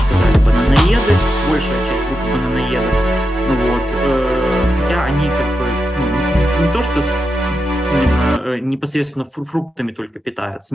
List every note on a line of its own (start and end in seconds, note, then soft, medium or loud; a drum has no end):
0.02 0.10 F#3 medium
0.02 0.10 E4 medium
0.02 0.10 A4 medium
0.02 0.10 C#5 medium
0.02 open hi-hat medium
0.13 0.22 F#2 medium
0.13 0.28 F#3 medium
0.13 0.28 E4 medium
0.13 0.28 A4 medium
0.13 0.28 C#5 medium
0.13 open hi-hat loud
0.24 0.33 F#1 medium
0.24 closed hi-hat medium
0.35 kick loud
0.35 closed hi-hat loud
0.45 0.54 F#1 medium
0.45 0.60 F#3 medium
0.45 0.60 E4 medium
0.45 0.60 A4 medium
0.45 0.60 C#5 medium
0.45 closed hi-hat medium
0.56 open hi-hat loud
0.67 0.76 F#1 medium
0.67 closed hi-hat medium
0.77 0.92 F#3 medium
0.77 0.92 E4 medium
0.77 0.92 A4 medium
0.77 0.93 C#5 medium
0.77 kick loud
0.77 clap loud
0.77 closed hi-hat medium
0.88 0.97 F#1 medium
0.88 closed hi-hat medium
0.99 1.14 F#3 medium
0.99 1.14 E4 medium
0.99 1.14 A4 medium
0.99 1.14 C#5 medium
0.99 open hi-hat loud
1.10 1.18 F#2 medium
1.10 closed hi-hat medium
1.20 2.90 F#1 medium
1.20 1.28 F#3 medium
1.20 1.28 E4 medium
1.20 1.28 A4 medium
1.20 1.28 C#5 medium
1.20 crash medium
1.31 1.46 F#3 medium
1.31 1.46 E4 medium
1.31 1.46 A4 medium
1.31 1.46 C#5 medium
1.63 1.71 F#3 medium
1.63 1.71 E4 medium
1.63 1.71 A4 medium
1.63 1.71 C#5 medium
1.74 1.81 F#3 medium
1.74 1.81 E4 medium
1.74 1.81 A4 medium
1.74 1.81 C#5 medium
1.85 2.00 F#3 medium
1.85 2.00 E4 medium
1.85 2.00 A4 medium
1.85 2.00 C#5 medium
2.17 2.32 F#3 medium
2.17 2.32 E4 medium
2.17 2.32 A4 medium
2.17 2.32 C#5 medium
2.49 2.64 F#3 medium
2.49 2.64 E4 medium
2.49 2.64 A4 medium
2.49 2.64 C#5 medium
2.70 2.85 F#3 medium
2.70 2.85 E4 medium
2.70 2.85 A4 medium
2.70 2.85 C#5 medium
2.92 4.61 F#1 medium
2.92 2.99 F#3 medium
2.92 2.99 E4 medium
2.92 2.99 A4 medium
2.92 2.99 C#5 medium
3.02 3.17 F#3 medium
3.02 3.17 E4 medium
3.02 3.17 A4 medium
3.02 3.17 C#5 medium
3.35 3.42 F#3 medium
3.35 3.42 E4 medium
3.35 3.42 A4 medium
3.35 3.42 C#5 medium
3.45 3.53 F#3 medium
3.45 3.53 E4 medium
3.45 3.53 A4 medium
3.45 3.53 C#5 medium
3.56 3.71 F#3 medium
3.56 3.71 E4 medium
3.56 3.71 A4 medium
3.56 3.71 C#5 medium
3.88 4.03 F#3 medium
3.88 4.03 E4 medium
3.88 4.03 A4 medium
3.88 4.03 C#5 medium
4.20 4.35 F#3 medium
4.20 4.35 E4 medium
4.20 4.35 A4 medium
4.20 4.35 C#5 medium
4.42 4.57 F#3 medium
4.42 4.57 E4 medium
4.42 4.57 A4 medium
4.42 4.57 C#5 medium
4.63 6.33 B1 medium
4.63 4.71 F#3 medium
4.63 4.71 D4 medium
4.63 4.71 B4 medium
4.63 4.71 D5 medium
4.74 4.89 F#3 medium
4.74 4.89 D4 medium
4.74 4.89 B4 medium
4.74 4.89 D5 medium
5.06 5.13 F#3 medium
5.06 5.13 D4 medium
5.06 5.14 B4 medium
5.06 5.14 D5 medium
5.17 5.24 F#3 medium
5.17 5.24 D4 medium
5.17 5.24 B4 medium
5.17 5.24 D5 medium
5.27 5.42 F#3 medium
5.27 5.42 D4 medium
5.27 5.42 B4 medium
5.27 5.42 D5 medium
5.60 5.75 F#3 medium
5.60 5.75 D4 medium
5.60 5.75 B4 medium
5.60 5.75 D5 medium
5.92 6.07 F#3 medium
5.92 6.07 D4 medium
5.92 6.07 B4 medium
5.92 6.07 D5 medium
6.13 6.28 F#3 medium
6.13 6.28 D4 medium
6.13 6.28 B4 medium
6.13 6.28 D5 medium
6.35 8.04 B1 medium
6.35 6.42 F#3 medium
6.35 6.42 D4 medium
6.35 6.42 B4 medium
6.35 6.42 D5 medium
6.45 6.60 F#3 medium
6.45 6.60 D4 medium
6.45 6.60 B4 medium
6.45 6.60 D5 medium
6.77 6.85 F#3 medium
6.77 6.85 D4 medium
6.77 6.85 B4 medium
6.77 6.85 D5 medium
6.88 6.96 F#3 medium
6.88 6.96 D4 medium
6.88 6.96 B4 medium
6.88 6.96 D5 medium
6.99 7.14 F#3 medium
6.99 7.14 D4 medium
6.99 7.14 B4 medium
6.99 7.14 D5 medium
7.31 7.46 F#3 medium
7.31 7.46 D4 medium
7.31 7.46 B4 medium
7.31 7.46 D5 medium
7.63 7.78 F#3 medium
7.63 7.78 D4 medium
7.63 7.78 B4 medium
7.63 7.78 D5 medium
7.85 8.00 F#3 medium
7.85 8.00 D4 medium
7.85 8.00 B4 medium
7.85 8.00 D5 medium
8.06 8.37 D2 medium
8.06 8.14 F#3 medium
8.06 8.14 D4 medium
8.06 8.14 A4 medium
8.06 8.14 C#5 medium
8.17 8.32 F#3 medium
8.17 8.32 D4 medium
8.17 8.32 A4 medium
8.17 8.32 C#5 medium